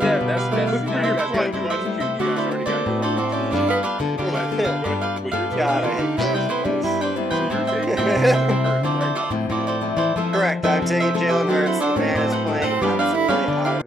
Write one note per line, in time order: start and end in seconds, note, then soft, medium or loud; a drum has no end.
0.00 0.17 D3 medium
0.00 0.47 G3 medium
0.00 0.51 B3 medium
0.00 0.47 B3 medium
0.00 0.47 F4 medium
0.00 0.35 G4 medium
0.00 0.35 B4 medium
0.00 0.34 F5 medium
0.21 0.87 B2 medium
0.21 0.84 D3 medium
0.37 0.51 G4 medium
0.37 0.51 B4 medium
0.37 0.52 F5 medium
0.51 0.81 G3 medium
0.51 0.72 A3 medium
0.51 0.81 B3 medium
0.51 0.68 D4 soft
0.51 0.81 F4 medium
0.51 0.68 G4 soft
0.51 0.67 B4 soft
0.51 0.66 F5 soft
0.67 0.85 G4 soft
0.67 0.84 B4 medium
0.67 0.84 F5 medium
0.86 1.50 C3 soft
0.86 1.15 C3 medium
0.86 1.18 G3 soft
0.86 1.18 A3 medium
0.86 1.02 E4 soft
0.86 1.19 E4 medium
0.86 1.02 A4 soft
0.86 1.02 C5 medium
0.86 1.02 E5 medium
1.03 1.17 A4 medium
1.03 1.18 C5 medium
1.03 1.19 E5 medium
1.18 1.33 E4 medium
1.18 1.33 A4 medium
1.18 1.33 C5 medium
1.18 1.33 E5 medium
1.34 1.49 G3 medium
1.34 1.80 G3 medium
1.34 1.80 A3 medium
1.34 1.80 E4 medium
1.34 muted cavaquinho stroke soft
1.52 2.16 G2 medium
1.52 1.96 G3 medium
1.52 1.68 E4 soft
1.52 1.69 A4 soft
1.52 1.69 C5 soft
1.52 1.69 E5 soft
1.70 2.01 A4 medium
1.70 2.00 C5 medium
1.70 1.99 E5 medium
1.85 2.14 G3 medium
1.85 2.14 A3 medium
1.85 2.14 E4 medium
2.00 2.16 C3 medium
2.00 2.18 A4 medium
2.00 2.17 C5 medium
2.00 2.17 E5 medium
2.19 2.83 D3 medium
2.19 2.62 D3 medium
2.19 2.64 A3 soft
2.19 2.64 C4 medium
2.19 2.35 F#4 soft
2.19 2.39 F#4 medium
2.19 2.64 F#4 medium
2.19 2.35 A4 soft
2.19 2.35 C5 medium
2.19 2.35 D5 soft
2.36 2.53 E4 medium
2.36 2.50 A4 medium
2.36 2.51 C5 medium
2.36 2.51 D5 medium
2.51 2.69 C4 medium
2.51 muted cavaquinho stroke soft
2.66 2.82 D3 medium
2.66 3.13 A3 medium
2.66 2.88 A#3 medium
2.66 3.13 C4 medium
2.66 3.13 F#4 medium
2.66 3.00 A4 medium
2.66 3.00 C5 medium
2.66 2.99 D5 medium
2.86 3.49 A2 medium
2.86 3.53 A2 medium
2.86 3.05 B3 medium
3.02 3.20 D4 medium
3.02 3.16 A4 medium
3.02 3.17 C5 medium
3.02 3.17 D5 medium
3.17 3.46 A3 medium
3.17 3.47 C4 medium
3.17 3.36 C4 medium
3.17 3.33 F#4 soft
3.17 3.47 F#4 medium
3.17 3.33 A4 soft
3.17 3.32 C5 medium
3.17 3.31 D5 soft
3.32 3.55 C#4 medium
3.32 3.50 A4 soft
3.32 3.50 C5 soft
3.32 3.49 D5 medium
3.51 3.81 G2 medium
3.51 4.16 G3 soft
3.51 3.97 B3 medium
3.51 3.67 D4 soft
3.51 3.69 D4 loud
3.51 3.97 F4 medium
3.51 3.67 G4 soft
3.51 3.97 A4 medium
3.51 3.68 B4 medium
3.51 3.67 F5 soft
3.69 3.80 B3 medium
3.69 3.83 G4 medium
3.69 3.83 B4 medium
3.69 3.84 F5 medium
3.83 3.98 D4 medium
3.83 3.98 G4 medium
3.83 3.98 B4 medium
3.83 3.99 F5 medium
3.99 4.15 D3 medium
3.99 4.46 B3 medium
3.99 4.46 F4 medium
3.99 4.46 A4 medium
3.99 muted cavaquinho stroke soft
4.18 4.61 D3 loud
4.18 4.82 D3 medium
4.18 4.34 D4 soft
4.18 4.34 G4 medium
4.18 4.34 B4 soft
4.18 4.33 F5 medium
4.35 4.66 G4 medium
4.35 4.65 B4 medium
4.35 4.63 F5 medium
4.51 4.79 B3 soft
4.51 4.80 F4 medium
4.51 4.80 A4 medium
4.65 4.81 D3 medium
4.65 4.83 G4 medium
4.65 4.82 B4 medium
4.65 4.82 F5 medium
4.84 5.28 G2 medium
4.84 5.48 G3 medium
4.84 5.16 B3 medium
4.84 5.00 D4 soft
4.84 5.17 F4 medium
4.84 5.00 G4 soft
4.84 5.17 A4 medium
4.84 5.00 B4 medium
4.84 5.00 F5 medium
5.01 5.16 G4 medium
5.01 5.16 B4 medium
5.01 5.16 F5 medium
5.16 muted cavaquinho stroke soft
5.32 5.48 G2 medium
5.32 5.78 B3 medium
5.32 5.78 F4 medium
5.32 5.66 G4 medium
5.32 5.79 A4 medium
5.32 5.66 B4 medium
5.32 5.65 F5 medium
5.52 5.85 B2 medium
5.52 6.15 D3 medium
5.52 5.71 B3 medium
5.68 5.85 D4 medium
5.68 5.82 G4 medium
5.68 5.83 B4 medium
5.68 5.83 F5 medium
5.83 5.99 E3 medium
5.83 6.04 B3 medium
5.83 5.99 D4 soft
5.83 6.01 F4 loud
5.83 6.04 F4 soft
5.83 5.99 G4 soft
5.83 6.04 A4 medium
5.83 5.98 B4 soft
5.83 5.97 F5 soft
5.98 6.15 D3 medium
5.98 6.19 D#4 medium
5.98 6.16 G4 soft
5.98 6.15 B4 medium
5.98 6.15 F5 medium
6.17 6.46 C3 medium
6.17 6.81 C3 medium
6.17 6.62 G3 medium
6.17 6.63 B3 medium
6.17 6.33 E4 soft
6.17 6.37 E4 loud
6.17 6.63 E4 medium
6.17 6.33 B4 medium
6.17 6.33 C5 soft
6.17 6.33 G5 medium
6.35 6.51 G3 medium
6.35 6.49 B4 medium
6.35 6.49 C5 soft
6.35 6.49 G5 medium
6.49 6.66 B3 medium
6.49 6.63 E4 medium
6.49 6.64 B4 medium
6.49 6.64 C5 medium
6.49 6.64 G5 medium
6.64 7.11 G3 medium
6.64 6.80 G3 medium
6.64 7.11 B3 medium
6.64 6.85 D4 medium
6.64 7.11 E4 medium
6.64 muted cavaquinho stroke soft
6.83 7.47 G2 medium
6.83 7.27 G3 loud
6.83 6.99 E4 soft
6.83 7.03 E4 medium
6.83 7.00 B4 soft
6.83 6.99 C5 soft
6.83 7.00 G5 medium
7.01 7.18 D4 medium
7.01 7.30 B4 medium
7.01 7.31 C5 medium
7.01 7.29 G5 medium
7.16 7.45 G3 medium
7.16 7.45 B3 medium
7.16 7.33 C4 medium
7.16 7.45 E4 medium
7.30 7.47 E3 medium
7.30 7.52 B3 medium
7.30 7.48 B4 medium
7.30 7.49 C5 medium
7.30 7.48 G5 medium
7.50 7.93 A2 medium
7.50 8.14 A2 medium
7.50 7.82 G3 medium
7.50 9.50 C4 medium
7.50 7.82 C4 medium
7.50 7.82 E4 medium
7.50 7.65 A4 soft
7.50 7.66 C5 medium
7.50 7.66 E5 medium
7.50 7.66 G5 medium
7.67 7.82 C5 medium
7.67 7.82 E5 medium
7.67 7.82 G5 medium
7.82 muted cavaquinho stroke soft
7.97 8.13 A2 medium
7.97 8.44 G3 medium
7.97 8.44 C4 medium
7.97 8.44 E4 medium
7.97 8.31 C5 medium
7.97 8.31 E5 medium
7.97 8.31 G5 medium
8.17 8.83 C3 medium
8.17 8.80 E3 medium
8.34 8.48 C5 medium
8.34 8.49 E5 medium
8.34 8.49 G5 medium
8.49 8.69 G3 medium
8.49 8.69 C4 medium
8.49 8.70 E4 medium
8.49 8.65 A4 soft
8.49 8.65 C5 soft
8.49 8.64 E5 medium
8.49 8.63 G5 soft
8.64 8.82 C5 soft
8.64 8.81 E5 soft
8.64 8.81 G5 medium
8.83 9.11 D3 loud
8.83 9.46 D3 medium
8.83 9.15 F3 medium
8.83 9.15 C4 soft
8.83 9.15 E4 medium
8.83 8.99 F4 soft
8.83 8.99 A4 soft
8.83 8.99 C5 medium
8.83 9.00 D5 medium
9.01 9.15 A4 soft
9.01 9.15 C5 medium
9.01 9.16 D5 medium
9.15 9.30 F4 medium
9.15 9.30 A4 medium
9.15 9.30 C5 medium
9.15 9.31 D5 medium
9.30 9.46 A2 medium
9.30 9.76 F3 medium
9.30 9.77 C4 medium
9.30 9.77 E4 medium
9.30 muted cavaquinho stroke soft
9.49 10.13 A2 medium
9.49 9.92 A2 loud
9.49 9.65 F4 soft
9.49 9.65 A4 soft
9.49 9.66 C5 soft
9.49 9.66 D5 medium
9.67 9.97 A4 medium
9.67 9.97 C5 medium
9.67 9.95 D5 medium
9.81 10.02 F3 medium
9.81 10.02 C4 medium
9.81 10.02 E4 medium
9.97 10.12 E3 medium
9.97 10.14 A4 medium
9.97 10.14 C5 medium
9.97 10.13 D5 medium
10.16 10.58 F3 medium
10.16 10.79 F3 medium
10.16 10.47 C4 medium
10.16 10.48 E4 medium
10.16 10.31 F4 soft
10.16 10.32 A4 soft
10.16 10.48 A4 medium
10.16 10.32 C5 medium
10.16 10.32 E5 medium
10.33 10.48 A4 medium
10.33 10.48 C5 medium
10.33 10.48 E5 medium
10.48 muted cavaquinho stroke soft
10.63 10.79 F3 medium
10.63 11.09 C4 medium
10.63 11.09 E4 medium
10.63 11.10 A4 medium
10.63 10.98 A4 medium
10.63 10.97 C5 medium
10.63 10.97 E5 medium
10.82 11.45 C3 medium
10.82 11.49 F3 medium
11.00 11.14 A4 medium
11.00 11.14 C5 medium
11.00 11.15 E5 medium
11.14 11.35 C4 medium
11.14 11.35 E4 medium
11.14 11.30 F4 soft
11.14 11.35 A4 medium
11.14 11.30 A4 soft
11.14 11.29 C5 medium
11.14 11.28 E5 soft
11.29 11.51 G4 medium
11.29 11.47 A4 medium
11.29 11.46 C5 medium
11.29 11.46 E5 medium
11.49 11.77 F#3 loud
11.49 12.12 F#3 medium
11.49 11.80 C4 medium
11.49 11.64 D4 soft
11.49 11.80 D4 medium
11.49 11.68 F#4 medium
11.49 11.64 A4 soft
11.49 11.81 A4 medium
11.49 11.64 C5 soft
11.49 11.65 F#5 medium
11.66 11.82 E4 medium
11.66 11.80 A4 soft
11.66 11.80 C5 medium
11.66 11.81 F#5 medium
11.80 11.95 D4 medium
11.80 11.98 D4 medium
11.80 11.95 A4 medium
11.80 11.95 C5 medium
11.80 11.96 F#5 medium
11.96 12.11 A2 medium
11.96 12.42 C4 medium
11.96 12.17 C#4 medium
11.96 12.42 D4 medium
11.96 12.42 A4 medium
11.96 muted cavaquinho stroke soft
12.15 12.57 A2 loud
12.15 12.78 F#3 medium
12.15 12.35 C4 medium
12.15 12.30 D4 soft
12.15 12.31 A4 soft
12.15 12.31 C5 medium
12.15 12.31 F#5 soft
12.32 12.49 E3 medium
12.32 12.63 A4 medium
12.32 12.62 C5 medium
12.32 12.61 F#5 medium
12.47 12.64 A3 medium
12.47 12.67 C4 medium
12.47 12.67 D4 medium
12.47 12.68 A4 medium
12.62 12.78 A2 medium
12.62 12.84 C4 medium
12.62 12.80 A4 medium
12.62 12.79 C5 medium
12.62 12.79 F#5 medium
12.81 13.45 G2 medium
12.81 13.13 F3 medium
12.81 13.24 G3 medium
12.81 13.00 B3 medium
12.81 13.13 B3 medium
12.81 12.97 D4 medium
12.81 13.13 D4 medium
12.81 12.97 G4 medium
12.81 12.97 B4 medium
12.81 12.98 F5 medium
12.99 13.14 D4 medium
12.99 13.13 G4 medium
12.99 13.13 B4 medium
12.99 13.14 F5 medium
13.13 13.30 E4 loud
13.13 muted cavaquinho stroke soft
13.28 13.75 F3 medium
13.28 13.44 G3 medium
13.28 13.75 B3 medium
13.28 13.49 C#4 medium
13.28 13.75 D4 medium
13.28 13.63 G4 medium
13.28 13.62 B4 medium
13.28 13.62 F5 medium
13.47 13.82 D3 medium
13.47 13.67 D4 medium
13.65 13.81 E4 medium
13.65 13.79 G4 medium
13.65 13.80 B4 medium
13.65 13.80 F5 medium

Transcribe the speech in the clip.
that, it. That's that's see, now you guys flight, gotta do it. It's cute. You guys already got your little routine, but but but but you're taking God, I hate Carson Wentz. so you're taking Jalen Hurts, right? Not the field. Correct. I'm taking Jalen Hurts. The man is playing absolutely out of